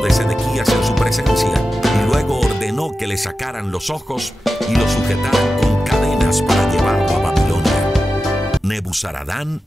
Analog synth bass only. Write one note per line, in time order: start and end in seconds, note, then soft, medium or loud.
0.09 0.34 A1 loud
0.38 0.62 A1 loud
0.68 0.92 A1 loud
0.97 1.21 A1 medium
1.26 1.50 A1 loud
1.56 1.79 A1 medium
1.85 2.08 A1 loud
2.13 2.37 F1 medium
4.75 4.99 G1 loud
5.04 5.28 G1 medium
5.33 5.57 G1 loud
5.63 5.87 G1 loud
5.92 6.16 G1 medium
6.21 6.45 G1 loud
6.51 6.74 G1 loud
6.79 7.27 G1 loud
7.37 7.61 G1 loud
7.67 7.91 G1 medium
7.95 8.19 G1 loud
8.24 8.48 G1 medium
8.54 8.57 G1 medium